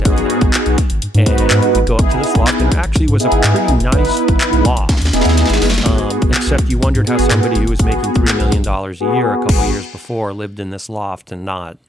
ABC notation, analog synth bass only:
X:1
M:4/4
L:1/16
Q:1/4=124
K:G#m
V:1 name="Analog synth bass" clef=bass
G,,,2 z G,,, z B,,, z G,,, G,, G,, z G,,, G,, z G,,, F,,, | G,,,2 z G,,, z B,,, z G,,, G,, G,, z G,,, G,, z B,,, F,,, | G,,,2 z G,,, z B,,, z G,,, z D,, E,,, D,,2 G,,, F,,,2 | G,,,2 z G,,, z B,,, z G,,, G,, G,, z G,,, G,, z G,,, F,,, |
G,,,2 z G,,, z B,,, z G,,, z6 G,,,2 | z16 |]